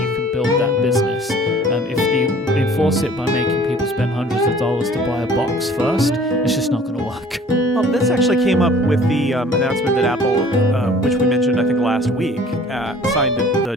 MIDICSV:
0, 0, Header, 1, 2, 480
1, 0, Start_track
1, 0, Key_signature, 4, "major"
1, 0, Tempo, 503778
1, 903, Time_signature, 4, 2, 24, 8
1, 13009, End_track
2, 0, Start_track
2, 0, Title_t, "Steel-string acoustic guitar"
2, 0, Program_c, 0, 25
2, 0, Note_on_c, 0, 47, 62
2, 0, Note_on_c, 0, 66, 44
2, 0, Note_on_c, 0, 69, 103
2, 392, Note_off_c, 0, 47, 0
2, 418, Note_off_c, 0, 69, 0
2, 422, Note_on_c, 0, 71, 106
2, 437, Note_on_c, 0, 49, 56
2, 731, Note_off_c, 0, 49, 0
2, 735, Note_on_c, 0, 47, 47
2, 889, Note_off_c, 0, 66, 0
2, 897, Note_on_c, 0, 45, 73
2, 903, Note_off_c, 0, 71, 0
2, 904, Note_off_c, 0, 47, 0
2, 905, Note_on_c, 0, 67, 98
2, 1225, Note_off_c, 0, 67, 0
2, 1228, Note_on_c, 0, 61, 46
2, 1236, Note_on_c, 0, 69, 104
2, 1348, Note_off_c, 0, 45, 0
2, 1392, Note_on_c, 0, 52, 63
2, 1409, Note_on_c, 0, 64, 46
2, 1551, Note_off_c, 0, 69, 0
2, 1567, Note_on_c, 0, 71, 90
2, 1836, Note_off_c, 0, 52, 0
2, 1867, Note_on_c, 0, 52, 67
2, 1877, Note_off_c, 0, 71, 0
2, 1883, Note_on_c, 0, 69, 109
2, 2164, Note_off_c, 0, 69, 0
2, 2176, Note_on_c, 0, 69, 84
2, 2314, Note_off_c, 0, 52, 0
2, 2351, Note_off_c, 0, 64, 0
2, 2352, Note_on_c, 0, 44, 54
2, 2355, Note_on_c, 0, 67, 86
2, 2662, Note_off_c, 0, 44, 0
2, 2670, Note_on_c, 0, 42, 61
2, 2814, Note_off_c, 0, 61, 0
2, 2814, Note_off_c, 0, 69, 0
2, 2818, Note_on_c, 0, 64, 94
2, 2829, Note_off_c, 0, 42, 0
2, 2831, Note_off_c, 0, 67, 0
2, 2833, Note_on_c, 0, 40, 64
2, 3116, Note_on_c, 0, 68, 103
2, 3277, Note_off_c, 0, 40, 0
2, 3302, Note_on_c, 0, 52, 59
2, 3608, Note_off_c, 0, 68, 0
2, 3612, Note_on_c, 0, 67, 95
2, 3615, Note_off_c, 0, 64, 0
2, 3752, Note_off_c, 0, 52, 0
2, 3787, Note_on_c, 0, 47, 62
2, 3802, Note_on_c, 0, 64, 46
2, 4097, Note_off_c, 0, 67, 0
2, 4102, Note_on_c, 0, 68, 89
2, 4235, Note_off_c, 0, 47, 0
2, 4258, Note_on_c, 0, 52, 60
2, 4568, Note_off_c, 0, 64, 0
2, 4580, Note_on_c, 0, 63, 83
2, 4711, Note_off_c, 0, 52, 0
2, 4730, Note_on_c, 0, 40, 73
2, 4735, Note_off_c, 0, 68, 0
2, 4739, Note_on_c, 0, 59, 43
2, 4770, Note_off_c, 0, 63, 0
2, 4770, Note_on_c, 0, 64, 83
2, 5042, Note_off_c, 0, 59, 0
2, 5046, Note_on_c, 0, 67, 91
2, 5187, Note_off_c, 0, 40, 0
2, 5215, Note_off_c, 0, 67, 0
2, 5218, Note_on_c, 0, 68, 88
2, 5233, Note_on_c, 0, 52, 59
2, 5511, Note_off_c, 0, 64, 0
2, 5522, Note_on_c, 0, 64, 74
2, 5678, Note_off_c, 0, 52, 0
2, 5698, Note_off_c, 0, 68, 0
2, 5699, Note_on_c, 0, 47, 73
2, 5701, Note_off_c, 0, 64, 0
2, 5702, Note_on_c, 0, 63, 77
2, 6007, Note_on_c, 0, 59, 49
2, 6147, Note_off_c, 0, 59, 0
2, 6151, Note_off_c, 0, 47, 0
2, 6159, Note_on_c, 0, 59, 58
2, 6407, Note_off_c, 0, 63, 0
2, 6407, Note_on_c, 0, 61, 77
2, 6621, Note_off_c, 0, 59, 0
2, 6654, Note_on_c, 0, 40, 70
2, 6658, Note_on_c, 0, 68, 43
2, 6664, Note_off_c, 0, 61, 0
2, 7108, Note_off_c, 0, 40, 0
2, 7133, Note_on_c, 0, 52, 60
2, 7147, Note_on_c, 0, 59, 83
2, 7462, Note_on_c, 0, 61, 84
2, 7468, Note_off_c, 0, 59, 0
2, 7587, Note_off_c, 0, 52, 0
2, 7624, Note_on_c, 0, 59, 88
2, 7625, Note_off_c, 0, 61, 0
2, 7630, Note_on_c, 0, 47, 68
2, 7773, Note_off_c, 0, 59, 0
2, 7785, Note_on_c, 0, 59, 95
2, 8075, Note_off_c, 0, 47, 0
2, 8117, Note_on_c, 0, 42, 63
2, 8410, Note_off_c, 0, 42, 0
2, 8414, Note_on_c, 0, 44, 53
2, 8562, Note_off_c, 0, 68, 0
2, 8585, Note_off_c, 0, 44, 0
2, 8592, Note_on_c, 0, 45, 71
2, 8604, Note_on_c, 0, 52, 51
2, 8745, Note_off_c, 0, 59, 0
2, 9035, Note_off_c, 0, 45, 0
2, 9070, Note_on_c, 0, 71, 96
2, 9074, Note_off_c, 0, 52, 0
2, 9078, Note_on_c, 0, 52, 67
2, 9228, Note_off_c, 0, 71, 0
2, 9242, Note_on_c, 0, 69, 82
2, 9394, Note_off_c, 0, 69, 0
2, 9399, Note_on_c, 0, 67, 82
2, 9518, Note_off_c, 0, 52, 0
2, 9540, Note_on_c, 0, 52, 61
2, 9553, Note_off_c, 0, 67, 0
2, 9558, Note_on_c, 0, 64, 88
2, 9712, Note_off_c, 0, 64, 0
2, 9719, Note_on_c, 0, 67, 91
2, 9853, Note_on_c, 0, 61, 49
2, 9872, Note_off_c, 0, 67, 0
2, 9883, Note_on_c, 0, 64, 84
2, 9989, Note_off_c, 0, 52, 0
2, 10017, Note_on_c, 0, 44, 62
2, 10034, Note_off_c, 0, 64, 0
2, 10035, Note_on_c, 0, 59, 95
2, 10190, Note_off_c, 0, 59, 0
2, 10323, Note_off_c, 0, 44, 0
2, 10327, Note_on_c, 0, 42, 59
2, 10483, Note_off_c, 0, 61, 0
2, 10500, Note_off_c, 0, 42, 0
2, 10505, Note_on_c, 0, 40, 75
2, 10510, Note_on_c, 0, 59, 88
2, 10655, Note_off_c, 0, 59, 0
2, 10667, Note_on_c, 0, 59, 91
2, 10951, Note_off_c, 0, 40, 0
2, 10988, Note_on_c, 0, 52, 64
2, 10996, Note_on_c, 0, 56, 45
2, 11433, Note_off_c, 0, 52, 0
2, 11481, Note_on_c, 0, 47, 62
2, 11775, Note_off_c, 0, 56, 0
2, 11786, Note_on_c, 0, 56, 50
2, 11919, Note_off_c, 0, 47, 0
2, 11935, Note_on_c, 0, 52, 69
2, 12105, Note_off_c, 0, 59, 0
2, 12251, Note_on_c, 0, 68, 40
2, 12386, Note_off_c, 0, 52, 0
2, 12402, Note_off_c, 0, 68, 0
2, 12418, Note_on_c, 0, 40, 76
2, 12426, Note_on_c, 0, 74, 113
2, 12729, Note_on_c, 0, 59, 40
2, 12745, Note_off_c, 0, 74, 0
2, 12758, Note_on_c, 0, 71, 88
2, 12868, Note_off_c, 0, 40, 0
2, 12893, Note_on_c, 0, 52, 58
2, 12898, Note_off_c, 0, 59, 0
2, 12902, Note_on_c, 0, 67, 91
2, 12911, Note_off_c, 0, 71, 0
2, 13009, Note_off_c, 0, 52, 0
2, 13009, Note_off_c, 0, 56, 0
2, 13009, Note_off_c, 0, 67, 0
2, 13009, End_track
0, 0, End_of_file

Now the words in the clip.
you can build that business. Um, if they enforce it by making people spend hundreds of dollars to buy a box first, it's just not going to work. Well, this actually came up with the um, announcement that Apple, uh, which we mentioned, I think, last week, uh, signed the